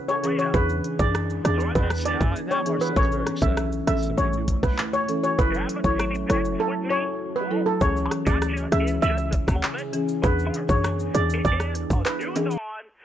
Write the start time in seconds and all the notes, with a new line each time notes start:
Already playing: C#3 C#4 E4 G#4
0.08 C#5, shaker
0.23 E3 C#4 G#4, closed hi-hat, shaker
0.39 C#5, shaker
0.54 E2 E3 B3 D4 G#4 B4, kick, shaker
0.69 shaker
0.84 closed hi-hat, shaker
0.99 F#2 E3 D4 G#4 D5, kick, shaker
1.15 cross-stick, shaker
1.30 shaker
1.45 E2 E3 D4 G#4 D5, cross-stick, closed hi-hat, shaker
1.60 shaker
1.75 E2 B4, kick, shaker
1.90 cross-stick, shaker
2.05 D5, closed hi-hat, shaker
2.21 F#2, kick, shaker
2.36 shaker
2.51 C#5, shaker
2.66 E3 D4 G#4, closed hi-hat, shaker
2.81 B4, shaker
2.96 A1 E3 A3 C#4 E4 A4 C#5, kick, shaker
3.12 shaker
3.27 cross-stick, closed hi-hat, shaker
3.42 B1 E3 C#4 A4 E5, kick, shaker
3.57 cross-stick, shaker
3.72 shaker
3.87 A1 E3 C#4 A4 E5, cross-stick, closed hi-hat, shaker
4.03 shaker
4.18 A1 C#5, shaker
4.33 shaker
4.48 kick, closed hi-hat, shaker
4.63 B1 B4, kick, cross-stick, shaker
4.78 clap, shaker
4.93 C#5, shaker
5.08 E3 C#4 A4, closed hi-hat, shaker
5.24 C#5, shaker
5.38 F#1 F#3 E4 A4 B4, kick, shaker
5.54 shaker
5.69 closed hi-hat, shaker
5.84 G#1 F#3 E4 A4 C#5, kick, shaker
5.99 cross-stick, shaker
6.15 shaker
6.29 F#1 F#3 E4 A4 C#5, cross-stick, closed hi-hat, shaker
6.45 shaker
6.60 A4
6.90 C#5
7.36 B4
7.51 F#3 E4 A4
7.66 A4
7.81 C#2 C#3 E3 C#4 E4 G#4 C#5, kick, shaker
7.97 shaker
8.11 cross-stick, closed hi-hat, shaker
8.26 D2 E3 C#4 G#4 D5, kick, shaker
8.42 cross-stick, shaker
8.57 shaker
8.72 C#2 E3 C#4 G#4 E5, cross-stick, closed hi-hat, shaker
8.87 shaker
9.02 C#2 E5, shaker
9.18 shaker
9.33 kick, closed hi-hat, shaker
9.48 D2, kick, cross-stick, shaker
9.63 clap, shaker
9.78 shaker
9.93 E3 C#4 G#4, closed hi-hat, shaker
10.08 shaker
10.23 E2 E3 B3 D4 G#4 B4, kick, shaker
10.39 shaker
10.54 closed hi-hat, shaker
10.69 F#2 E3 D4 G#4 C#5, kick, shaker
10.84 cross-stick, shaker
11.00 shaker
11.14 E2 E3 D4 G#4 D5, closed hi-hat, shaker
11.30 shaker
11.45 E2 D5, kick, shaker
11.60 cross-stick, shaker
11.75 closed hi-hat, shaker
11.90 F#2, kick, shaker
12.06 B4, clap, shaker
12.21 shaker
12.36 E3 D4 G#4, closed hi-hat, high timbale, shaker
12.51 shaker